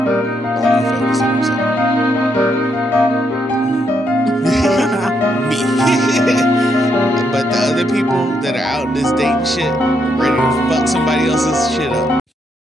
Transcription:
Already playing: A#2 C4 D#4 D#5
0.06 G3 D#4 G4 A#4
0.24 D#4 A#4
0.43 D#4 F5
0.63 A#3 C4 D#4 D#5
0.82 D#4 A#4
1.00 C4 D#4 G4
1.19 C4 D#4 G5
1.39 D#4
1.58 G3 D#4 D#5
1.77 C4 D#4 F5
1.96 D#4 A#4
2.15 C4 D#4 D#5
2.34 G3 D#4 G4 A#4
2.54 D#4 A#4
2.73 D#4 F5
2.92 A#3 C4 D#4 D#5
3.11 D#4 A#4
3.30 C4 D#4 G4
3.49 C4 D#4 G5
3.68 D#4
3.87 G3 D#5
4.06 A#2 C4 F4 F5
4.26 F4 G#4
4.45 C4 F4 D#5
4.63 G3 F4 G4 G#4
4.83 F4 G#4
5.02 F4 F5
5.21 G#3 C4 F4 D#5
5.40 F4 G#4
5.60 C4 F4 G4
5.78 C3 C4 F4 G5
5.98 D#4 F4
6.17 G3 F4 D#5
6.35 C4 F4 F5
6.55 F4 G#4
6.74 C4 F4 D#5
6.93 G3 F4 G4 G#4
7.12 F4 G#4
7.31 F4 F5
7.50 G#3 C4 F4 D#5
7.69 F4 G#4
7.89 C4 F4 G4
8.08 C3 C4 F4 G5
8.27 D#4 F4
8.46 G3 D#5
8.65 D#2 A#3 F#4 A#5
8.84 C4 F#4
9.03 D#4 F#4 C5 F#5
9.22 A#3 F#4 C5
9.42 F#4 A#4
9.61 D#3 F#4 C5 A#5
9.80 C4 F#4 F#5
9.99 C4 F#4
10.18 D#4 F#4 A#4 C5
10.38 C3 F#4 C6
10.56 C4 F#4
10.75 A#3 D#4 F#4 F#5
10.95 F#4 A#5
11.13 C4 F#4
11.32 D#4 F#4 C5 F#5
11.52 A#3 F#4 C5
11.71 F#4 A#4
11.90 D#3 F#4 C5 A#5
12.09 C4 F#4 F#5

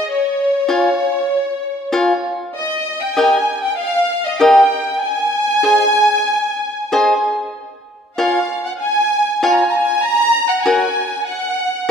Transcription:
0.12 C#5
0.68 F4 C#5 F5 G#5
1.92 F4 C#5 F5 G#5
2.55 D#5
3.00 G5
3.16 G4 A#4 D#5 G5 G#5
3.62 G5
3.77 F5
4.25 D#5
4.39 G4 A#4 D#5 G5
5.00 G#5
5.63 G#4 C5 D#5 G#5
6.92 G#4 C5 D#5 G#5
8.17 F4 C#5 F5 G#5
8.65 F#5
8.79 G#5
9.43 F4 C#5 F5 G#5
9.52 A#5
9.60 G#5
9.70 A#5
9.75 G#5
10.02 A#5
10.48 F#5
10.63 F#4 A#4 C#5 F#5 G#5
11.26 F#5

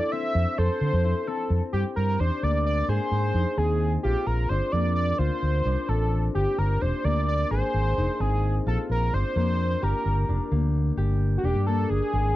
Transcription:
Already playing: D4 E4 G4 A4 D5
0.12 C4 E5
0.35 F2
0.58 F2 A4 C5
0.81 D3
0.93 F2
1.04 E4
1.27 C4 A4
1.50 F2
1.73 G2 G4
1.96 G2 A#4
2.20 E2 D4 C5
2.42 D2 A#3 D5
2.66 D5
2.88 G#2 G#4 C5
3.11 G#2
3.34 F2 D#4
3.57 D#2 C4 G#4
4.03 A#1 F4 G4
4.27 A#1 A#4
4.49 G1 D4 C5
4.72 F2 A#3 D5
4.96 D5
5.18 D2 F4 C5
5.42 D2
5.65 C2 D4
5.88 A1 C4 A4
6.35 G1 G4
6.58 G1 A#4
6.81 E1 D4 C5
7.04 D2 A#3 D5
7.28 D5
7.51 G#1 G#4 C5
7.74 G#1
7.97 F1 D#4
8.20 G#1 C4 G#4
8.66 A#1 F4 A4
8.89 A#1 A#4
9.13 G1 D4 C5
9.36 F2 A#3 C5
9.82 G1 G4 A#4
10.05 G1
10.29 F1 D4
10.51 D2 A#3
10.97 G1 G4
11.38 F#4
11.43 E1 D4 G4
11.55 G2
11.67 A#3 A4
11.90 G1 G#4
12.13 G#1 G#4

